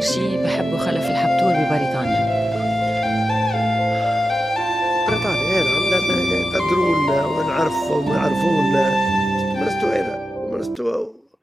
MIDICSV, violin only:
0, 0, Header, 1, 2, 480
1, 0, Start_track
1, 0, Key_signature, -1, "major"
1, 0, Tempo, 988468
1, 991, Time_signature, 3, 2, 24, 8
1, 1476, Tempo, 1025641
1, 2436, Tempo, 1000000
1, 5154, End_track
2, 0, Start_track
2, 0, Title_t, "Violin"
2, 0, Program_c, 0, 40
2, 37, Note_on_c, 0, 72, 41
2, 149, Note_off_c, 0, 72, 0
2, 151, Note_on_c, 0, 74, 46
2, 265, Note_on_c, 0, 76, 50
2, 272, Note_off_c, 0, 74, 0
2, 506, Note_on_c, 0, 77, 57
2, 513, Note_off_c, 0, 76, 0
2, 749, Note_on_c, 0, 79, 51
2, 756, Note_off_c, 0, 77, 0
2, 991, Note_off_c, 0, 79, 0
2, 994, Note_on_c, 0, 77, 53
2, 1111, Note_off_c, 0, 77, 0
2, 1115, Note_on_c, 0, 76, 48
2, 1232, Note_off_c, 0, 76, 0
2, 1234, Note_on_c, 0, 77, 50
2, 1471, Note_on_c, 0, 79, 55
2, 1478, Note_off_c, 0, 77, 0
2, 1594, Note_on_c, 0, 81, 54
2, 1601, Note_off_c, 0, 79, 0
2, 1707, Note_on_c, 0, 77, 48
2, 1714, Note_off_c, 0, 81, 0
2, 1937, Note_off_c, 0, 77, 0
2, 1939, Note_on_c, 0, 77, 54
2, 2065, Note_on_c, 0, 79, 55
2, 2072, Note_off_c, 0, 77, 0
2, 2188, Note_on_c, 0, 81, 54
2, 2195, Note_off_c, 0, 79, 0
2, 2431, Note_on_c, 0, 86, 66
2, 2438, Note_off_c, 0, 81, 0
2, 3157, Note_on_c, 0, 84, 54
2, 3164, Note_off_c, 0, 86, 0
2, 3391, Note_on_c, 0, 82, 58
2, 3398, Note_off_c, 0, 84, 0
2, 3864, Note_on_c, 0, 81, 58
2, 3871, Note_off_c, 0, 82, 0
2, 4581, Note_off_c, 0, 81, 0
2, 4584, Note_on_c, 0, 79, 44
2, 4824, Note_off_c, 0, 79, 0
2, 5154, End_track
0, 0, End_of_file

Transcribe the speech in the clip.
شيء بحبه خلف الحبتور ببريطانيا؟ بريطانيا اي نعم لأن يقدرونا ونعرفهم ويعرفونا من استوينا ومن استوى